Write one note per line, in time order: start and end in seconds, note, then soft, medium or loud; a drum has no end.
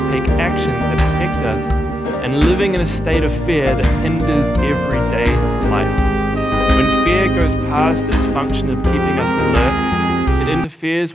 0.00 0.21 D2 loud
0.00 0.30 G#3 medium
0.00 0.30 C4 soft
0.00 0.29 F4 soft
0.00 0.29 F4 medium
0.00 0.26 G4 loud
0.00 0.29 G4 medium
0.00 0.30 C5 medium
0.27 0.72 D#2 medium
0.27 0.64 D#3 medium
0.27 0.64 G3 medium
0.27 0.71 A#3 medium
0.27 0.65 A#3 medium
0.27 0.71 D#4 medium
0.27 2.73 G4 loud
0.27 0.72 G4 medium
0.27 0.72 D5 medium
0.27 kick loud
0.31 0.65 D4 medium
0.31 0.65 G4 medium
0.63 0.82 G3 medium
0.63 0.82 A#3 medium
0.63 0.82 D4 medium
0.63 tambourine medium
0.68 0.81 G4 medium
0.80 1.25 D#2 medium
0.80 1.82 A#3 medium
0.80 1.00 D4 soft
0.80 1.82 D#4 medium
0.80 1.83 G4 medium
0.80 1.00 G4 medium
0.80 1.83 D5 medium
0.84 0.99 A#3 soft
0.99 1.35 D#3 medium
0.99 1.35 G3 medium
0.99 1.35 A#3 medium
0.99 1.36 D4 medium
0.99 1.36 G4 medium
0.99 kick loud
0.99 clap loud
1.34 2.73 D2 medium
1.34 1.53 G3 medium
1.34 1.53 A#3 medium
1.34 1.53 D4 medium
1.34 1.52 G4 medium
1.34 tambourine medium
1.53 1.90 A#3 medium
1.53 1.89 D4 medium
1.53 1.88 G4 medium
1.70 kick loud
1.90 2.06 A#3 soft
1.90 2.07 D4 soft
1.90 2.07 G4 medium
2.05 2.24 G3 medium
2.05 2.93 A#3 medium
2.05 2.25 A#3 medium
2.05 2.25 D4 medium
2.05 2.93 D#4 medium
2.05 2.93 G4 medium
2.05 2.13 C5 medium
2.05 tambourine medium
2.09 2.24 G4 medium
2.13 2.97 D5 medium
2.25 2.42 A#3 soft
2.25 2.42 D4 soft
2.25 2.42 G4 medium
2.42 2.60 D#3 medium
2.42 2.60 G3 medium
2.42 2.60 A#3 medium
2.42 2.60 D4 medium
2.42 2.58 G4 medium
2.42 kick loud
2.42 clap loud
2.60 3.13 A#3 soft
2.60 3.13 D4 medium
2.60 3.13 G4 medium
2.77 3.13 G#1 medium
2.77 tambourine medium
3.12 3.57 A#1 loud
3.12 3.49 A#2 medium
3.12 3.49 D3 medium
3.12 3.45 F3 medium
3.12 3.57 A#3 medium
3.12 3.46 A#3 medium
3.12 3.57 D4 medium
3.12 3.47 D4 loud
3.12 3.57 F4 medium
3.12 3.48 A#4 medium
3.12 3.58 D5 loud
3.12 kick loud
3.46 3.66 F3 medium
3.46 3.65 A#3 medium
3.46 3.64 D4 medium
3.46 3.63 A#4 medium
3.46 tambourine medium
3.64 4.10 G#1 medium
3.64 3.82 F3 soft
3.64 4.67 A#3 medium
3.64 3.82 A#3 medium
3.64 4.67 D4 medium
3.64 3.83 D4 medium
3.64 4.68 F4 medium
3.64 3.83 A#4 medium
3.64 4.68 F5 loud
3.83 4.19 A#2 medium
3.83 4.20 D3 medium
3.83 4.18 F3 medium
3.83 4.19 A#3 medium
3.83 4.20 D4 loud
3.83 4.20 A#4 medium
3.83 kick loud
3.83 clap loud
4.20 4.49 A#1 medium
4.20 4.37 F3 medium
4.20 4.36 A#3 medium
4.20 4.36 D4 medium
4.20 4.35 A#4 medium
4.20 4.54 D5 medium
4.20 tambourine medium
4.36 4.74 F3 soft
4.36 4.73 A#3 medium
4.36 4.73 D4 medium
4.36 4.72 A#4 medium
4.55 4.85 F2 loud
4.55 4.96 C5 medium
4.55 kick loud
4.74 4.88 F3 soft
4.74 4.89 A#3 soft
4.74 4.90 D4 soft
4.74 4.90 A#4 soft
4.89 5.21 A#1 medium
4.89 5.08 F3 medium
4.89 5.08 A#3 medium
4.89 5.63 A#3 medium
4.89 5.07 D4 medium
4.89 5.63 D4 medium
4.89 5.64 F4 medium
4.89 5.06 A#4 medium
4.89 5.64 D5 medium
4.89 tambourine medium
4.94 5.30 A#4 medium
5.07 5.25 F3 soft
5.07 5.25 A#3 soft
5.07 5.25 D4 soft
5.07 5.26 A#4 medium
5.25 5.56 A#1 medium
5.25 5.44 A#2 medium
5.25 5.44 D3 medium
5.25 5.44 F3 medium
5.25 5.43 A#3 medium
5.25 5.43 D4 medium
5.25 5.66 G#4 medium
5.25 5.42 A#4 medium
5.25 kick loud
5.25 clap loud
5.43 5.59 F3 soft
5.43 5.60 A#3 soft
5.43 5.60 D4 medium
5.43 5.61 A#4 medium
5.60 5.92 G#1 loud
5.60 6.32 G#3 medium
5.60 6.36 G#3 medium
5.60 6.32 C4 medium
5.60 6.32 D#4 medium
5.60 6.34 G4 medium
5.60 tambourine medium
5.64 6.36 D#4 medium
5.64 6.35 G4 loud
5.64 6.37 G4 medium
5.64 6.37 C5 medium
5.98 6.42 G#1 medium
5.98 kick loud
6.32 6.51 G#3 medium
6.32 6.51 C4 medium
6.32 6.51 D#4 medium
6.32 6.49 G4 medium
6.32 tambourine medium
6.36 7.75 D#5 loud
6.50 6.96 G1 medium
6.50 7.54 G#3 medium
6.50 6.68 C4 soft
6.50 7.54 D#4 medium
6.50 6.68 D#4 soft
6.50 6.69 G4 medium
6.50 7.54 G4 medium
6.50 6.59 B4 medium
6.60 7.58 C5 medium
6.68 7.04 G#3 medium
6.68 7.05 C4 medium
6.68 7.04 D#4 medium
6.68 7.05 G4 medium
6.68 kick loud
6.68 clap loud
7.05 8.45 G#1 loud
7.05 7.21 G4 medium
7.05 tambourine medium
7.22 7.59 C4 medium
7.22 7.59 D#4 medium
7.22 7.57 G4 medium
7.41 kick loud
7.58 7.76 C4 medium
7.58 7.77 D#4 soft
7.58 7.77 G4 medium
7.76 7.95 G#3 medium
7.76 8.65 G#3 medium
7.76 7.95 C4 medium
7.76 8.65 D#4 medium
7.76 7.94 D#4 medium
7.76 8.65 G4 medium
7.76 7.93 G4 medium
7.76 8.65 D#5 loud
7.76 tambourine medium
7.94 8.11 C4 soft
7.94 8.12 D#4 medium
7.94 8.12 G4 medium
8.11 8.30 G#3 medium
8.11 8.30 C4 medium
8.11 8.31 D#4 medium
8.11 8.30 G4 loud
8.11 kick loud
8.11 clap loud
8.31 8.84 C4 medium
8.31 8.85 D#4 medium
8.31 8.85 G4 medium
8.47 8.79 G1 loud
8.47 tambourine medium
8.84 9.29 F2 loud
8.84 9.20 F3 medium
8.84 9.28 G#3 medium
8.84 9.20 G#3 medium
8.84 9.20 C4 medium
8.84 9.29 F4 medium
8.84 9.21 F4 medium
8.84 9.22 G4 loud
8.84 9.21 G4 medium
8.84 9.29 G4 medium
8.84 9.29 C5 medium
8.84 kick loud
9.20 9.39 G#3 medium
9.20 9.39 C4 medium
9.20 9.38 F4 medium
9.20 9.37 G4 medium
9.20 9.56 A#4 loud
9.20 tambourine medium
9.38 9.83 D#2 medium
9.38 10.40 G#3 medium
9.38 9.55 C4 soft
9.38 10.40 F4 medium
9.38 9.55 F4 medium
9.38 9.56 G4 medium
9.38 10.41 D#5 medium
9.38 10.40 G5 medium
9.55 9.92 F3 medium
9.55 9.89 G#3 medium
9.55 9.90 C4 medium
9.55 9.91 F4 medium
9.55 10.29 G#4 loud
9.55 kick loud
9.55 clap loud
9.90 10.21 F2 medium
9.90 10.09 G#3 medium
9.90 10.10 C4 medium
9.90 10.08 F4 medium
9.90 10.07 G4 medium
9.90 tambourine medium
10.08 10.45 C4 soft
10.08 10.45 F4 medium
10.08 10.43 G4 medium
10.27 10.57 C2 loud
10.27 10.64 G4 medium
10.27 kick loud
10.44 10.63 C4 soft
10.44 10.63 F4 medium
10.44 10.63 G4 medium